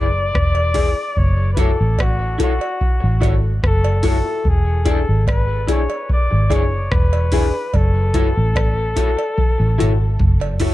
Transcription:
Already playing: F#1 D5
0.35 E1, kick, cross-stick
0.55 cowbell
0.74 E4 G#4 D5, kick, open hi-hat
0.96 muted clean electric guitar stroke
1.17 F#1 C#5, kick
1.53 E4 F#4 B4, kick, closed hi-hat
1.58 A4 C#5
1.81 A1
1.98 F#4, kick, cross-stick, cowbell
2.38 E4 F#4 A4 C#5, kick, closed hi-hat
2.43 F#4
2.59 muted clean electric guitar stroke, cowbell
2.81 kick
3.00 A1, muted clean electric guitar stroke
3.21 G#1 E4 F#4 A4 C#5, kick, closed hi-hat, cowbell
3.42 F#4 A4
3.63 F#1 A4, kick, cross-stick
3.85 cowbell
4.03 E4 F#4 A4 C#5, kick, open hi-hat
4.07 A4
4.24 E4 F#4 A4
4.45 E1 G#4, kick
4.85 D4 E4 G#4 D5, kick, closed hi-hat
4.90 A4
5.09 G#1
5.27 kick, cross-stick, cowbell
5.32 B4
5.67 D4 E4 G#4 D5, kick, closed hi-hat
5.72 C#5
5.89 muted clean electric guitar stroke, cowbell
6.10 D5, kick
6.31 G#1, muted clean electric guitar stroke
6.50 F#1 D4 E4 G#4 D5, kick, closed hi-hat, cowbell
6.54 C#5
6.92 E1 B4, kick, cross-stick
7.13 cowbell
7.32 D4 E4 G#4 D5, kick, open hi-hat
7.54 muted clean electric guitar stroke
7.74 F#1 A4, kick, cowbell
8.14 E4 F#4 A4 C#5, kick, closed hi-hat
8.37 A1
8.55 kick, cross-stick, cowbell
8.96 E4 F#4 A4 C#5, kick, closed hi-hat
9.17 muted clean electric guitar stroke, cowbell
9.38 kick, high tom
9.58 A1, muted clean electric guitar stroke
9.78 G#1 E4 F#4 A4 C#5, closed hi-hat, mid tom
10.00 F#4 A4
10.19 F#1, kick, mid tom
10.40 mid tom, cowbell
10.60 E4 F#4 A4 C#5, floor tom, open hi-hat

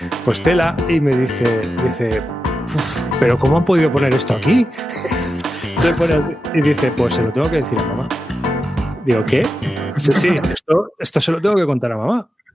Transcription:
0.11 G2 D3, snare, clap, closed hi-hat
0.29 G2, muted hollow-body jazz guitar stroke
0.45 F3 A3 B3 F4 A4, kick, closed hi-hat
0.63 F#1 A3 B3, muted hollow-body jazz guitar stroke
0.78 G1 G2 D3 B3 F4 A4, kick, closed hi-hat
0.96 A3 B3
1.11 F3 A3 B3, muted slap bass stroke, muted hollow-body jazz guitar stroke, closed hi-hat
1.29 G2 B3 F4 A4
1.43 G2 D3 B3 F4 A4, muted slap bass stroke, snare, clap, closed hi-hat
1.62 F2, muted hollow-body jazz guitar stroke
1.77 F3 A3 B3 F4 A4, closed hi-hat
1.95 A3 B3, muted hollow-body jazz guitar stroke
2.11 A3 B3, kick, closed hi-hat
2.29 G2 D3, muted hollow-body jazz guitar stroke
2.44 A#1 A3 B3 F4 A4, kick, closed hi-hat
2.63 muted hollow-body jazz guitar stroke
2.78 G2 D3, snare, clap, closed hi-hat
2.95 B1 F3 A3 B3, muted hollow-body jazz guitar stroke
3.11 F1 A3 B3 F4 A4, open hi-hat
3.29 F#1, muted hollow-body jazz guitar stroke
3.44 G1 G2 D3 B3 F4 A4, kick, closed hi-hat
3.62 A3 B3
3.78 F3 A3 B3, muted slap bass stroke, muted hollow-body jazz guitar stroke, closed hi-hat
3.96 G2 B3 F4 A4
4.11 G2 D3 B3 F4 A4, muted slap bass stroke, snare, clap, closed hi-hat
4.30 G2, muted hollow-body jazz guitar stroke
4.44 F3 A3 B3 F4 A4, closed hi-hat
4.62 A3 B3, muted hollow-body jazz guitar stroke
4.78 A3 B3, closed hi-hat
4.96 G2 D3, muted hollow-body jazz guitar stroke
5.11 F2 A3 B3 F4 A4, kick, closed hi-hat
5.28 muted hollow-body jazz guitar stroke
5.44 G2 D3, snare, clap, closed hi-hat
5.62 G2, muted hollow-body jazz guitar stroke
5.77 F3 A3 B3 F4 A4, kick, closed hi-hat
5.94 F#1, muted hollow-body jazz guitar stroke
6.10 G1 G2 D3 B3 F4 A4, kick, closed hi-hat
6.29 A3 B3
6.44 F3 A3 B3, muted hollow-body jazz guitar stroke, muted slap bass stroke, closed hi-hat
6.61 G2 B3 F4 A4
6.78 G2 D3 B3 F4 A4, muted slap bass stroke, snare, clap, closed hi-hat
6.95 F2, muted hollow-body jazz guitar stroke
7.11 F3 A3 B3 F4 A4, closed hi-hat
7.28 A3 B3, muted hollow-body jazz guitar stroke
7.44 A3 B3, kick, closed hi-hat
7.62 G2 D3, muted hollow-body jazz guitar stroke
7.76 A#1 A3 B3 F4 A4, closed hi-hat
7.95 muted hollow-body jazz guitar stroke
8.11 G2 D3, snare, clap, closed hi-hat
8.28 B1, muted hollow-body jazz guitar stroke
8.44 F1 F3 A3 B3 F4 A4, closed hi-hat
8.62 F#1 A3 B3, muted hollow-body jazz guitar stroke
8.77 G1 G2 D3, kick, closed hi-hat
8.95 A3 B3
9.10 F3 A3 B3, muted slap bass stroke, closed hi-hat
9.28 G2
9.43 G2 D3, muted slap bass stroke, snare, clap, closed hi-hat
9.62 G2
9.76 F3 A3 B3, closed hi-hat
9.94 A3 B3
10.10 A3 B3, closed hi-hat
10.27 G2 D3
10.43 F2 A3 B3, kick, closed hi-hat

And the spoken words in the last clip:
pues tela, y me dice, dice, "Uf, pero ¿cómo han podido poner esto aquí? Se pone y dice, pues se lo tengo que decir a mamá. Digo, ¿qué? Sí, sí, esto, esto se lo tengo que contar a mamá.